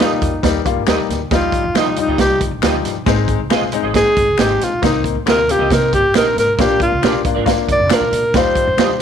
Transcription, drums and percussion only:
0.01 snare
0.11 muted conga, high conga
0.22 kick, closed hi-hat, low conga
0.43 kick, snare, closed hi-hat
0.56 muted conga
0.66 kick, closed hi-hat, high conga
0.87 finger snap, snare, closed hi-hat
1.00 high conga
1.10 snare, closed hi-hat, low conga
1.21 high conga
1.31 kick, snare, closed hi-hat, muted conga, low conga
1.52 kick, closed hi-hat
1.64 high conga
1.75 finger snap, snare, closed hi-hat, muted conga
1.87 muted conga, high conga
1.96 closed hi-hat, low conga
2.18 kick, snare, closed hi-hat
2.39 kick, closed hi-hat, high conga
2.62 finger snap, snare, closed hi-hat
2.74 muted conga, high conga
2.85 snare, closed hi-hat
2.95 high conga
3.06 kick, snare, closed hi-hat, muted conga, low conga
3.28 kick, closed hi-hat
3.39 high conga
3.50 finger snap, snare, closed hi-hat
3.62 muted conga, high conga
3.72 closed hi-hat, low conga
3.94 kick, snare, closed hi-hat
4.16 kick, closed hi-hat, high conga
4.38 finger snap, snare, closed hi-hat
4.50 high conga
4.61 snare, closed hi-hat
4.71 high conga
4.82 kick, snare, closed hi-hat, low conga
4.93 muted conga
5.04 kick, closed hi-hat
5.15 high conga
5.27 finger snap, snare, closed hi-hat, muted conga
5.38 high conga
5.48 closed hi-hat, low conga
5.71 kick, snare, closed hi-hat
5.91 kick, closed hi-hat, high conga
6.14 finger snap, snare, closed hi-hat
6.25 high conga
6.38 snare, closed hi-hat
6.46 high conga
6.57 kick, snare, closed hi-hat, muted conga, low conga
6.68 muted conga
6.80 kick, closed hi-hat
6.91 high conga
7.03 finger snap, snare, closed hi-hat
7.13 muted conga, high conga
7.24 kick, closed hi-hat, low conga
7.46 kick, snare, closed hi-hat
7.57 muted conga
7.67 kick, closed hi-hat, high conga
7.90 finger snap, snare, closed hi-hat
8.01 muted conga, high conga
8.13 closed hi-hat
8.22 high conga
8.34 kick, snare, closed hi-hat, low conga
8.55 kick, closed hi-hat
8.67 high conga
8.78 finger snap, snare, closed hi-hat
8.90 muted conga, high conga

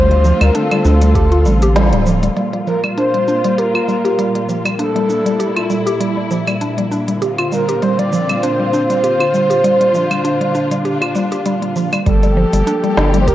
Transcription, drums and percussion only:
0.11 closed hi-hat
0.25 shaker
0.41 closed hi-hat, claves, shaker
0.55 closed hi-hat, shaker
0.72 closed hi-hat, claves
0.85 shaker
1.02 closed hi-hat, shaker
1.15 kick, closed hi-hat, shaker
1.32 closed hi-hat
1.46 shaker
1.62 closed hi-hat, shaker
1.76 snare, closed hi-hat, shaker
1.93 closed hi-hat
2.07 shaker
2.23 closed hi-hat, shaker
2.37 closed hi-hat, shaker
2.54 closed hi-hat
2.67 shaker
2.84 closed hi-hat, claves, shaker
2.98 closed hi-hat, shaker
3.14 closed hi-hat
3.28 shaker
3.44 closed hi-hat, shaker
3.58 closed hi-hat, shaker
3.75 claves
3.89 shaker
4.05 closed hi-hat, shaker
4.19 closed hi-hat, shaker
4.35 closed hi-hat
4.49 shaker
4.65 closed hi-hat, claves, shaker
4.79 closed hi-hat, shaker
4.96 closed hi-hat
5.10 shaker
5.26 closed hi-hat, shaker
5.40 closed hi-hat, shaker
5.56 closed hi-hat, claves
5.70 shaker
5.87 closed hi-hat, shaker
6.01 closed hi-hat, shaker
6.31 shaker
6.47 closed hi-hat, claves, shaker
6.61 closed hi-hat, shaker
6.78 closed hi-hat
6.92 shaker
7.08 closed hi-hat, shaker
7.22 closed hi-hat, shaker
7.38 closed hi-hat, claves
7.52 shaker
7.69 closed hi-hat, shaker
7.82 closed hi-hat, shaker
7.99 closed hi-hat
8.13 shaker
8.29 closed hi-hat, claves, shaker
8.43 closed hi-hat, shaker
8.74 shaker
8.90 closed hi-hat, shaker
9.04 closed hi-hat, shaker
9.20 closed hi-hat, claves
9.34 shaker
9.51 closed hi-hat, shaker
9.64 closed hi-hat, shaker
9.81 closed hi-hat
9.95 shaker
10.11 closed hi-hat, claves, shaker
10.25 closed hi-hat, shaker
10.41 closed hi-hat
10.55 shaker
10.71 closed hi-hat, shaker
10.85 closed hi-hat, shaker
11.02 closed hi-hat, claves
11.16 shaker
11.32 closed hi-hat, shaker
11.46 closed hi-hat, shaker
11.62 closed hi-hat
11.76 shaker
11.93 closed hi-hat, claves, shaker
12.06 kick, closed hi-hat, shaker
12.23 closed hi-hat, shaker
12.53 closed hi-hat, shaker
12.67 closed hi-hat, shaker
12.84 closed hi-hat, shaker
12.97 snare
13.14 closed hi-hat, shaker
13.28 kick, closed hi-hat, shaker

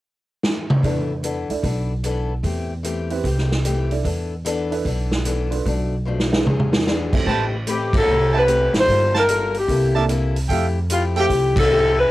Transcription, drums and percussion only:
0.43 snare
0.70 mid tom
0.83 kick, open hi-hat
1.24 closed hi-hat
1.50 open hi-hat
1.63 kick, open hi-hat
2.04 closed hi-hat
2.44 kick, open hi-hat
2.84 closed hi-hat
3.10 open hi-hat
3.24 kick, open hi-hat
3.38 snare
3.52 snare
3.65 closed hi-hat
3.91 open hi-hat
4.05 kick, open hi-hat
4.46 closed hi-hat
4.72 open hi-hat
4.85 kick, open hi-hat
5.12 snare
5.25 closed hi-hat
5.52 open hi-hat
5.66 kick, open hi-hat
6.19 snare
6.33 snare
6.46 mid tom
6.59 mid tom
6.73 snare
6.87 snare
7.13 kick, crash
7.27 kick
7.67 closed hi-hat
7.93 kick, ride
8.48 closed hi-hat
8.74 snare, open hi-hat
8.88 kick, open hi-hat
9.15 snare
9.29 closed hi-hat
9.54 open hi-hat
9.68 kick, open hi-hat
10.09 closed hi-hat
10.36 open hi-hat
10.49 kick, open hi-hat
10.90 closed hi-hat
11.16 open hi-hat
11.30 kick, open hi-hat
11.56 kick, ride

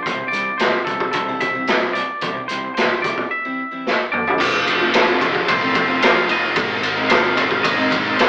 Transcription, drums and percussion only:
0.06 kick, closed hi-hat
0.33 closed hi-hat
0.59 snare, closed hi-hat
0.87 kick, closed hi-hat
1.00 kick
1.13 kick, closed hi-hat
1.40 kick, closed hi-hat
1.67 snare, closed hi-hat
1.95 closed hi-hat
2.21 kick, closed hi-hat
2.49 closed hi-hat
2.77 snare, closed hi-hat
3.04 kick, closed hi-hat
3.18 kick
3.87 snare
4.13 mid tom
4.27 floor tom
4.40 kick, crash
4.67 ride
4.94 snare, ride
5.21 kick, ride
5.35 kick
5.48 kick, ride
5.75 kick, ride
6.02 snare, ride
6.29 ride
6.56 kick, ride
6.83 ride
7.10 snare, ride
7.37 kick, ride
7.51 kick
7.64 kick, ride
7.91 kick, ride
8.19 snare, ride

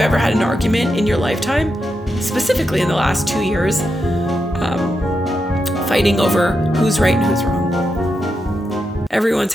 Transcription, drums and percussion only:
0.10 concert bass drum
0.35 snare
0.59 concert bass drum
0.84 snare
1.08 concert bass drum
1.33 snare
1.57 concert bass drum
1.82 snare
2.06 concert bass drum, snare
2.55 concert bass drum, snare
3.05 concert bass drum
3.29 snare
3.53 concert bass drum
3.78 snare
4.03 concert bass drum
4.28 snare
4.52 concert bass drum
4.77 snare
5.01 concert bass drum
5.26 snare
5.50 concert bass drum
5.75 snare
5.99 concert bass drum
6.24 snare
6.49 concert bass drum
6.74 snare
6.98 concert bass drum
7.23 snare
7.47 concert bass drum
7.72 snare
7.96 concert bass drum
8.21 snare
8.46 concert bass drum
8.70 snare
8.94 concert bass drum

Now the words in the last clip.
ever had an argument in your lifetime, specifically in the last two years, um, fighting over who's right and who's wrong. Everyone's